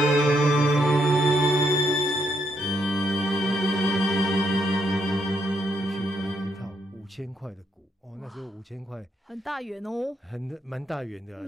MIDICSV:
0, 0, Header, 1, 5, 480
1, 0, Start_track
1, 0, Key_signature, -2, "minor"
1, 0, Tempo, 1156069
1, 566, Tempo, 1226994
1, 1046, Time_signature, 6, 3, 24, 8
1, 1046, Tempo, 1134216
1, 3665, End_track
2, 0, Start_track
2, 0, Title_t, "Violin"
2, 0, Program_c, 0, 40
2, 0, Note_on_c, 0, 87, 120
2, 81, Note_on_c, 0, 86, 120
2, 87, Note_off_c, 0, 87, 0
2, 323, Note_on_c, 0, 93, 127
2, 330, Note_off_c, 0, 86, 0
2, 1044, Note_off_c, 0, 93, 0
2, 1047, Note_on_c, 0, 91, 102
2, 2625, Note_off_c, 0, 91, 0
2, 3665, End_track
3, 0, Start_track
3, 0, Title_t, "Violin"
3, 0, Program_c, 1, 40
3, 0, Note_on_c, 1, 72, 99
3, 322, Note_off_c, 1, 72, 0
3, 324, Note_on_c, 1, 69, 97
3, 913, Note_off_c, 1, 69, 0
3, 1044, Note_on_c, 1, 70, 93
3, 2622, Note_off_c, 1, 70, 0
3, 3665, End_track
4, 0, Start_track
4, 0, Title_t, "Viola"
4, 0, Program_c, 2, 41
4, 0, Note_on_c, 2, 69, 103
4, 322, Note_on_c, 2, 66, 92
4, 329, Note_off_c, 2, 69, 0
4, 924, Note_off_c, 2, 66, 0
4, 1045, Note_on_c, 2, 67, 78
4, 2623, Note_off_c, 2, 67, 0
4, 3665, End_track
5, 0, Start_track
5, 0, Title_t, "Cello"
5, 0, Program_c, 3, 42
5, 0, Note_on_c, 3, 50, 103
5, 924, Note_off_c, 3, 50, 0
5, 1047, Note_on_c, 3, 43, 88
5, 2626, Note_off_c, 3, 43, 0
5, 3665, End_track
0, 0, End_of_file